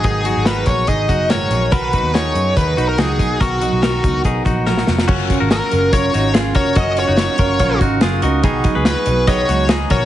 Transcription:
<<
  \new Staff \with { instrumentName = "Glockenspiel" } { \time 4/4 \key fis \major \tempo 4 = 143 r1 | r1 | r1 | r1 |
r4. cis'''8 eis'''8 fis'''8 dis'''8 cis'''8 | b''8. r2. r16 | }
  \new Staff \with { instrumentName = "Lead electric guitar" } { \time 4/4 \key fis \major gis'4 b'8 cis''8 dis''4 cis''4 | b'4 cis''4 b'8. ais'16 gis'4 | fis'2 r2 | r4 ais'4 cis''4 r8 cis''8 |
dis''8 cis''2 r4. | r4 b'4 cis''4 r8 cis''8 | }
  \new Staff \with { instrumentName = "Clean electric guitar" } { \time 4/4 \key fis \major <dis' gis'>8 <dis' fis'>8 <fis' ais'>4 <dis' gis'>8 <dis' fis'>8 <fis' ais'>4 | <fis' ais'>8 <dis' fis'>8 <dis' gis'>4. <dis' fis'>8 <dis' fis'>4 | <fis' ais'>8 <dis' fis'>8 <fis' ais'>4 <dis' gis'>8 <dis' fis'>8 <fis' ais'>4 | <cis' fis'>8. <fis' ais'>16 <fis' ais'>4 <ais' cis''>8 <dis' fis'>8 <eis' gis'>8 <fis' ais'>8 |
<cis' fis'>8. <dis' fis'>8. <fis' ais'>8 <ais' cis''>8 <dis' fis'>8 <eis' gis'>8 <dis' fis'>8 | <dis' gis'>8. <gis' b'>16 <gis' b'>4 <b' dis''>8 <dis' fis'>8 <dis' gis'>8 <fis' ais'>8 | }
  \new Staff \with { instrumentName = "Steel-string acoustic guitar" } { \time 4/4 \key fis \major <gis, dis fis b dis' gis'>8 <fis b dis' gis'>8 <gis, dis fis b dis' gis'>8 <fis b dis' gis'>8 <fis b dis' gis'>8 <fis b dis' gis'>8 <gis, dis fis b dis' gis'>8 <fis b dis' gis'>8 | <b, dis fis b dis' ais'>8 <fis b dis' ais'>8 <b, dis fis b dis' ais'>8 <fis b dis' ais'>8 <fis b dis' ais'>8 <fis b dis' ais'>8 <b, dis fis b dis' ais'>8 <fis b dis' ais'>8 | <b, dis fis b dis' ais'>8 <fis b dis' ais'>8 <b, dis fis b dis' ais'>8 <fis b dis' ais'>8 <fis b dis' ais'>8 <fis b dis' ais'>8 <b, dis fis b dis' ais'>8 <fis b dis' ais'>8 | <fis cis' eis' ais'>8 <cis' eis' ais'>8 <fis cis' eis' ais'>8 <cis' eis' ais'>8 <fis cis' eis' ais'>8 <cis' eis' ais'>8 <fis cis' eis' ais'>8 <cis' eis' ais'>8 |
<fis cis' eis' ais'>8 <cis' eis' ais'>8 <fis cis' eis' ais'>8 <cis' eis' ais'>8 <fis cis' eis' ais'>8 <cis' eis' ais'>8 <fis cis' eis' ais'>8 <cis' eis' ais'>8 | <b, dis fis b dis' gis'>8 <fis b dis' gis'>8 <fis b dis' gis'>8 <fis b dis' gis'>8 <b, dis fis b dis' gis'>8 <fis b dis' gis'>8 <fis b dis' gis'>8 <fis b dis' gis'>8 | }
  \new Staff \with { instrumentName = "Picked electric bass" } { \clef bass \time 4/4 \key fis \major gis,,8. gis,,8. ais,,8 gis,,8 fis,,4 ais,,8 | b,,8. dis,8. fis,8 dis,8 b,,8 cis,8 b,,8 | b,,8. b,,8. cis,8 b,,8 ais,,4 eis,,8 | fis,,8. gis,,8 r16 fis,,4 gis,,4 eis,,8 |
fis,,8. fis,,8 r16 fis,,8 ais,,8 gis,,8 fis,,8 cis,8 | b,,8. cis,8 r16 b,,4 cis,4 ais,,8 | }
  \new DrumStaff \with { instrumentName = "Drums" } \drummode { \time 4/4 <hh bd>8 hh8 <hh sn>8 <hh bd>8 <hh bd>8 <hh bd>8 <hh sn>8 hh8 | <hh bd>8 <hh bd>8 <hh sn>8 hh8 <hh bd>8 hh8 <hh sn>8 <hh bd>8 | <hh bd>8 hh8 <hh sn>8 <hh bd>8 <hh bd>8 <hh bd>8 sn16 sn16 sn16 sn16 | <cymc bd>8 <hh bd>8 <hh sn>8 hh8 <hh bd>8 hh8 <hh sn>8 <hh bd>8 |
<hh bd>8 hh8 <hh sn>8 <hh bd>8 <hh bd>8 <hh bd>8 <hh sn>8 hh8 | <hh bd>8 <hh bd>8 <hh sn>8 hh8 <hh bd>8 hh8 <hh sn>8 <hh bd>8 | }
>>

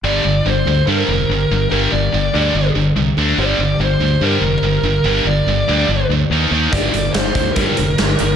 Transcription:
<<
  \new Staff \with { instrumentName = "Lead electric guitar" } { \time 4/4 \key g \minor \tempo 4 = 144 d''4 c''4 bes'2 | bes'8 d''2 r4. | d''4 c''4 bes'2 | bes'8 d''2 r4. |
d''4 c''4 bes'2 | }
  \new Staff \with { instrumentName = "Distorted electric guitar" } { \clef bass \time 4/4 \key g \minor <g, d g>8 <g, d>8 <g, d>8 <g, d>8 <g, d g>8 <g, d>8 <g, d>8 <g, d>8 | <g, d g>8 <g, d>8 <g, d>8 <g, d g>8 <g, d>8 <g, d>8 <g, d>8 <d a d'>8 | <g, d g>8 <g, d>8 <g, d>8 <g, d>8 <g, d g>8 <g, d>8 <g, d>8 <g, d>8 | <g, d g>8 <g, d>8 <g, d>8 <g, d g>8 <g, d>8 <g, d>8 <ees bes ees'>8 <ees bes ees'>8 |
<g, d g>8 <g, d>8 <g, d>8 <g, d>8 <g, d g>8 <g, d>8 <g, d>8 <g, d>8 | }
  \new Staff \with { instrumentName = "Overdriven electric guitar" } { \clef bass \time 4/4 \key g \minor <g, d g>8 <g, d>8 <g, d>8 <g, d>8 <g, d g>8 <g, d>8 <g, d>8 <g, d>8 | <g, d g>8 <g, d>8 <g, d>8 <g, d g>8 <g, d>8 <g, d>8 <g, d>8 <d a d'>8 | <g, d g>8 <g, d>8 <g, d>8 <g, d>8 <g, d g>8 <g, d>8 <g, d>8 <g, d>8 | <g, d g>8 <g, d>8 <g, d>8 <g, d g>8 <g, d>8 <g, d>8 <ees bes ees'>8 <ees bes ees'>8 |
<g, d g>8 <g, d>8 <g, d>8 <g, d>8 <g, d g>8 <g, d>8 <g, d>8 <g, d>8 | }
  \new Staff \with { instrumentName = "Fingered electric bass" } { \clef bass \time 4/4 \key g \minor g,,8 g,,8 g,,8 d,8 g,8 f,,8 g,,8 g,,8 | g,,8 g,,8 g,,8 d,8 g,,8 g,,8 c,8 d,8 | g,,8 g,,8 g,,8 d,8 g,8 f,,8 g,,8 g,,8 | g,,8 g,,8 g,,8 d,8 g,,8 d,8 ees,8 ees,8 |
g,,8 g,,8 g,,8 d,8 g,8 f,,8 g,,8 g,,8 | }
  \new DrumStaff \with { instrumentName = "Drums" } \drummode { \time 4/4 r4 r4 r4 r4 | r4 r4 r4 r4 | r4 r4 r4 r4 | r4 r4 r4 r4 |
<hh bd>8 hh8 <hh sn>8 <hh bd sn>8 <hh bd>8 hh8 <hh sn>8 hh8 | }
>>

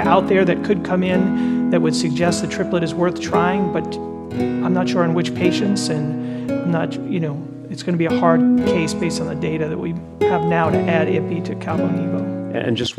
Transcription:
\new Staff \with { instrumentName = "Nylon-string guitar" } { \clef bass \time 4/4 \key e \major \tempo 4 = 57 << { cis'4 b4 e'4 gis'4 | fis'4 dis'4 cis'4. b8 | b'4. gis'8 fis'4 cis'4 | } \\ { <e, e gis>4 <e, e gis>4 <e, e gis>4 <e, e gis>4 | <b, dis b>4 <b, dis b>2. | <e, e gis>2 <a, fis a>4 <a, fis a>4 | } >> }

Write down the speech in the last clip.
out there that could come in that would suggest the triplet is worth trying, but I'm not sure in which patients, and it's going to be a hard case based on the data that we have now to add Ipi to Cabo-Nivo. Just